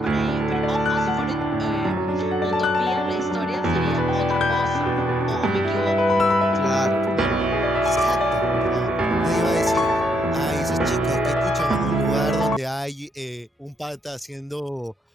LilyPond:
\new Staff \with { instrumentName = "Grand piano" } { \time 4/4 \key d \major \tempo 4 = 134 << { r4. r16 fis'''8 r4. r16 | r4. r16 fis'''8 r4. r16 | r4. r16 g'''8 r4. r16 | r4. r16 e'''8 r4. r16 |
\key a \major r4. r16 d'''8 r4. r16 | r4. r16 cis'''8 r4. r16 | r4. r16 d'''16 r4. r16 cis'''16 | } \\ { d,16 a,16 d'16 a'16 fis''16 d''16 a''8 a''16 fis''16 d'16 a,16 d'16 a,16 d'16 a,16 | fis,16 fis16 d'16 a'16 fis''16 d''16 a''8 a''16 fis''16 d'16 fis16 d'16 fis16 d'16 fis16 | e,16 b,16 d'16 b'16 g''16 d''16 b''8 b''16 g''16 d'16 b,16 d'16 b,16 d'16 b,16 | g,16 g16 e'16 b'16 e''16 b'16 b''8 b''16 e''16 e'16 g16 e'16 g16 e'16 g16 |
b,,16 b,16 e'16 gis'16 d''16 e''16 gis''8 gis''16 d''16 e'16 b,16 e'16 b,16 e'16 b,16 | a,,16 e,16 e'16 a'16 cis''16 e''16 a''8 a''16 cis''16 e'16 e,16 e'16 e,16 e'16 e,16 | b,,16 b,16 e'16 gis'16 d''16 e''16 gis''8 cis,16 cis16 e'16 a'16 cis''16 e''16 a''8 | } >> }